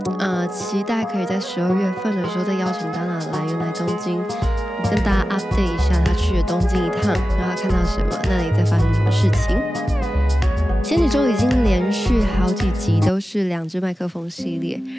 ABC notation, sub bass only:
X:1
M:4/4
L:1/16
Q:"Swing 16ths" 1/4=110
K:G#m
V:1 name="Sub bass" clef=bass
z16 | z16 | z4 z G,,, z4 C,,3 D,, G,,, z | z4 z G,,, z2 D,,, z F,,, z3 G,,2- |
G,,4- G,, G,,, z4 C,,3 D,, G,,, z | z4 z G,,, z2 D,,, z F,,, z3 G,,2 |]